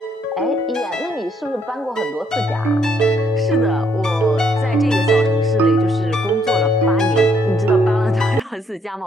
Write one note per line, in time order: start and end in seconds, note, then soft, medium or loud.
0.00 0.91 G#4 soft
0.00 0.10 A4 soft
0.00 1.08 A4 soft
0.00 0.56 B4 medium
0.00 0.22 C#5 medium
0.00 1.61 E5 soft
0.00 0.39 F#5 medium
0.00 0.13 A5 medium
0.23 3.16 C#5 medium
0.39 0.62 E4 soft
0.39 3.68 F#5 soft
0.58 2.32 B4 soft
0.75 0.88 G#5 medium
0.92 1.44 G#4 soft
0.92 1.05 E5 soft
1.09 2.98 A4 soft
1.45 2.33 G#4 soft
1.62 2.30 E5 soft
1.96 2.19 A4 soft
1.96 2.09 B5 soft
2.31 6.36 A2 medium
2.31 4.36 E5 medium
2.31 2.44 F#5 medium
2.48 4.55 A5 medium
2.65 2.88 D4 medium
2.65 4.71 D5 medium
2.83 2.96 A5 medium
3.00 3.51 A4 soft
3.00 3.23 A4 medium
3.00 3.13 E5 medium
3.17 5.24 C#5 soft
3.51 3.74 E4 medium
3.51 4.03 A4 medium
3.70 5.76 F#5 soft
4.04 5.06 A4 medium
4.04 4.17 D6 soft
4.21 4.44 A4 medium
4.38 7.85 E5 medium
4.38 4.52 F#5 medium
4.56 8.39 A5 medium
4.72 4.96 D4 medium
4.72 6.48 D5 medium
4.91 5.04 A5 medium
5.07 5.58 A4 medium
5.07 5.31 A4 medium
5.07 5.21 E5 medium
5.25 6.45 C#5 medium
5.60 5.83 E4 medium
5.60 6.11 A4 medium
5.77 6.48 F#5 medium
6.12 7.33 A4 medium
6.12 6.25 D6 soft
6.29 6.52 A4 medium
6.47 8.39 A2 medium
6.47 8.39 C#5 medium
6.47 6.60 F#5 medium
6.65 8.39 F#5 medium
6.81 7.04 E4 medium
6.81 8.39 B4 medium
6.99 7.12 G#5 medium
7.16 7.68 G#4 medium
7.16 7.39 A4 medium
7.16 7.29 E5 medium
7.34 8.36 A4 medium
7.68 7.91 F#4 medium
7.68 8.19 G#4 medium
7.86 8.39 E5 medium
8.20 8.39 G#4 medium
8.20 8.33 B5 medium